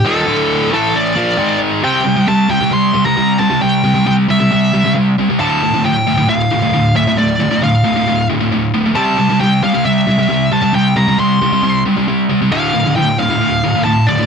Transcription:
<<
  \new Staff \with { instrumentName = "Lead electric guitar" } { \time 4/4 \key c \mixolydian \tempo 4 = 135 a'4. a'8 d''4. r8 | g''4 a''8 g''8 c'''8. bes''8. a''8 | g''4 g''8 e''4. r4 | a''4 g''4 f''4. e''8 |
d''4 f''4. r4. | a''4 g''8 f''8 e''4. a''8 | g''8 bes''8 c'''4. r4. | f''4 g''8 f''4. a''8 d''8 | }
  \new Staff \with { instrumentName = "Distorted electric guitar" } { \clef bass \time 4/4 \key c \mixolydian <ees, bes, ees>8 <d, a, d>4 <a, e a>4 <bes, f bes>8 <gis, dis gis>4 | <c g c'>8 <c g>16 <c g>16 <c g>8 <c g>16 <c g>16 <c g>8 <c g>16 <c g>16 <c g>8 <c g>16 <c g>16 | <c g>8 <c g>16 <c g>16 <c g>8 <c g>16 <c g>16 <c g>8 <c g>16 <c g>16 <c g>8 <c g>16 <c g>16 | <d, a, d>8 <d, a,>16 <d, a,>16 <d, a,>8 <d, a,>16 <d, a,>16 <d, a,>8 <d, a,>16 <d, a,>16 <d, a,>8 <d, a,>16 <d, a,>16 |
<d, a,>8 <d, a,>16 <d, a,>16 <d, a,>8 <d, a,>16 <d, a,>16 <d, a,>8 <d, a,>16 <d, a,>16 <d, a,>8 <d, a,>16 <d, a,>16 | <c g c'>8 <c g>16 <c g>16 <c g>8 <c g>16 <c g>16 <c g>8 <c g>16 <c g>16 <c g>8 <c g>16 <c g>16 | <c g>8 <c g>16 <c g>16 <c g>8 <c g>16 <c g>16 <c g>8 <c g>16 <c g>16 <c g>8 <c g>16 <c g>16 | <d, a, d>8 <d, a,>16 <d, a,>16 <d, a,>8 <d, a,>16 <d, a,>16 <d, a,>8 <d, a,>16 <d, a,>16 <d, a,>8 <d, a,>16 <d, a,>16 | }
>>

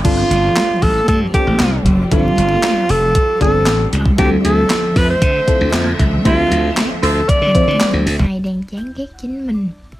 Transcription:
<<
  \new Staff \with { instrumentName = "Alto saxophone" } { \time 4/4 \key g \dorian \tempo 4 = 116 f'4. a'8 a'8 g'4 r8 | f'4. a'4 a'4 r8 | g'8 a'4 b'16 c''4.~ c''16 r8 | f'4 r8 a'8 d''4. r8 | }
  \new Staff \with { instrumentName = "Horn section" } { \time 4/4 \key g \dorian r1 | r1 | r1 | <f' a' c''>16 r4 r16 <f' a' c''>8 r2 | }
  \new Staff \with { instrumentName = "FM electric piano" } { \time 4/4 \key g \dorian <c' d' f' a'>4 r4. <b c' d' f' a'>4 r8 | <b c' d' f' a'>4 r4. <b c' d' f' a'>4 r8 | <c' e' f' a'>4 r4. <c' e' f' a'>4 r8 | <c' f' g' a' e''>4 r4. <c' e' f' c''>4 r8 | }
  \new Staff \with { instrumentName = "String section" } { \time 4/4 \key g \dorian << { <g c'>1~ | <g c'>1 | <d a c' e''>1~ | <d a c' e''>1 | } \\ { f1~ | f1~ | f1~ | f1 | } >> }
  \new Staff \with { instrumentName = "Slap bass" } { \clef bass \time 4/4 \key g \dorian g,,8 g,,8 r8 a,,8 g,8 r16 a,,16 c,8 fis,,8 | g,,8 g,,8 r8 f,,8. r16 g,,8 a,,8 cis,8 | d,8 d,8 r8 f,8 d8 r16 d,16 f,8 cis,8 | d,8 d,8 r8 d,8 r16 d16 r16 d16 r16 d,16 d,16 fis,,16 | }
  \new DrumStaff \with { instrumentName = "Drums" } \drummode { \time 4/4 <cymc hh bd>8 hh8 <hc hh sn>8 <hho bd>8 <hh bd>8 <hh bd>8 <hc hh sn>8 <hh bd>8 | <hh bd>8 hh8 <hc hh sn>8 hho8 <hh bd>8 <hh bd>8 <hc hh sn>8 hh16 bd16 | <hh bd>8 hh8 <hc hh sn>8 <hho bd>8 <hh bd>8 <hh bd>8 <hc hh sn>8 <hh bd>8 | <hh bd>8 hh8 <hc hh sn>8 hho8 <hh bd>8 <hh bd>8 <hc hh sn>8 hho16 bd16 | }
>>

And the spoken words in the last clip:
có thể ảnh hưởng suy nghĩ của một người là như thế nào. Trong album lần này có hẳn một bài hát dành cho những ai đang chán ghét chính mình